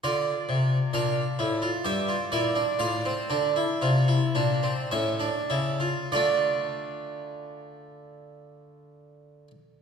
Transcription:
<<
  \new Staff \with { instrumentName = "Harpsichord" } { \time 3/4 \key d \minor \tempo 4 = 55 << { d''4 f''4 e''8 d''8 | f''2 e''4 | <a d' d''>2. | } \\ { f'4 d'8 e'16 f'16 g'16 f'16 e'16 d'16 | f'16 c'16 d'16 e'16 f'16 e'16 d'16 c'16 cis'16 d'16 e'16 f'16 | f'2. | } >> }
  \new Staff \with { instrumentName = "Harpsichord" } { \clef bass \time 3/4 \key d \minor d8 c8 bes,8 a,8 g,8 bes,8 | a,8 d8 c8 bes,8 a,8 cis8 | d2. | }
>>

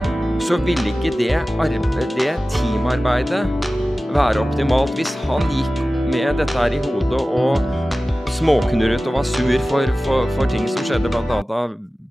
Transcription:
<<
  \new Staff \with { instrumentName = "Analog synth pad" } { \time 4/4 \key a \dorian \tempo 4 = 84 r1 | r1 | r1 | <g d'' b'' e'''>1 | }
  \new Staff \with { instrumentName = "Soft synth lead" } { \time 4/4 \key a \dorian e'4 g'8 fis'8 e'4. r8 | d'4 fis'8 e'8 d'4. r8 | e'4 g'8 fis'16 e'4.~ e'16 r8 | fis'4 g'8 a'8 g'8 fis'8 e'8. r16 | }
  \new Staff \with { instrumentName = "Grand piano" } { \time 4/4 \key a \dorian <g b c' e'>2.~ <g b c' e'>8 <a b d' e'>8~ | <a b d' e'>2 <a b d' f' fis'>4. <g b d' e'>8~ | <g b d' e'>2~ <g b d' e'>8 <g b d' fis'>4. | <g b d' fis''>2~ <g b d' fis''>8 <g b d' fis'>4. | }
  \new Staff \with { instrumentName = "Clean electric guitar" } { \time 4/4 \key a \dorian a16 g'16 b'16 c'16 g'16 c'8 b'16 a16 g'16 b'16 c'16 g'16 c'16 b,16 e'16 | b,16 a16 e'16 g16 a16 g16 a16 e'16 b,16 a16 e'16 g16 a16 g16 c16 e'16 | c16 b16 e'16 g16 b16 g16 b16 e'8 b16 e'16 g16 b16 g16 b16 e'16 | e16 d'8 b16 d'16 b16 d'16 g'16 e16 d'8 b16 d'16 b16 d'16 g'16 | }
  \new Staff \with { instrumentName = "Fingered electric bass" } { \clef bass \time 4/4 \key a \dorian a,,8 r16 b,,8. r16 c,16 a,,8 c,16 r8 g,,16 b,,8~ | b,,8 r16 g,,8. r16 c,16 d,8 b,,16 r8 d,16 c,8~ | c,8 r16 g,,8. r16 c,16 r16 c16 c,16 e,16 b,,16 r16 b,,8 | e,,8 r16 a,,8. r16 b,,16 g,,8 b,,16 r8 fis,,16 e,,8 | }
  \new DrumStaff \with { instrumentName = "Drums" } \drummode { \time 4/4 <hh bd>8 hh8 <hc hh>8 hh16 bd16 hh8 <hh bd>32 hh32 hh32 hh32 <hc hh>8 <hho bd ss>8 | hh8 hh8 <hc hh>8 hh16 bd16 hh8 <hh bd>32 hh32 hh32 hh32 <hc hh>8 <hh bd ss>8 | hh8 hh8 <hc hh>8 hh16 bd16 hh8 <hh bd>8 <hc hh>16 bd16 <hho ss>8 | <hh bd>8 hh8 <hc hh>8 hh16 bd16 hh8 <hh bd>32 hh32 hh32 hh32 <hc hh>16 bd16 <hh ss>8 | }
>>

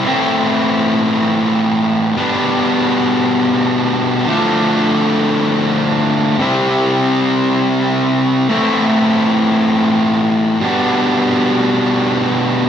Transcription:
\new Staff \with { instrumentName = "Distorted electric guitar" } { \time 6/8 \key a \minor \tempo 4. = 57 <a, e a c' e'>2. | <b, g b d'>2. | <d f a d'>2. | <c g c' e'>2. |
<a, e a c' e'>2. | <b, g b d'>2. | }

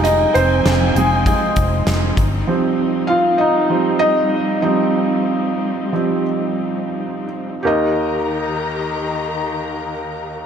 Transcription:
<<
  \new Staff \with { instrumentName = "String section" } { \time 4/4 \key ees \major \tempo 4 = 94 << { <f ees' g'' aes''>2.~ <f ees' g'' aes''>8 g8~ | g1~ | g1 | <ees ees' g' bes' bes''>1 | } \\ { c'1~ | c'1~ | c'1 | r1 | } >> }
  \new Staff \with { instrumentName = "Felt piano" } { \time 4/4 \key ees \major <ees' ees''>8 <c' c''>4 <aes aes'>8 <aes aes'>4. r8 | r4 <f' f''>8 <ees' ees''>4 <ees' ees''>4 <ees' ees''>8~ | <ees' ees''>2.~ <ees' ees''>8 r8 | <g' bes' ees''>1 | }
  \new Staff \with { instrumentName = "Felt piano" } { \clef bass \time 4/4 \key ees \major <g aes ees'>8 r2. r8 | <f g c'>4. r8 <f g c'>8 r4 <f g c'>8~ | <f g c'>4. <f g c'>8 r2 | ees,1 | }
  \new Staff \with { instrumentName = "Fingered electric bass" } { \clef bass \time 4/4 \key ees \major f,,8 f,,8 f,,8 f,,8. r16 f,,8 f,,8 g,,8 | r1 | r1 | r1 | }
  \new DrumStaff \with { instrumentName = "Drums" } \drummode { \time 4/4 hh8 hh8 <hh sn>8 hh8 <hh bd>8 <hh bd>8 <hh sn>8 <hh bd>8 | r4 r4 r4 r4 | r4 r4 r4 r4 | r4 r4 r4 r4 | }
>>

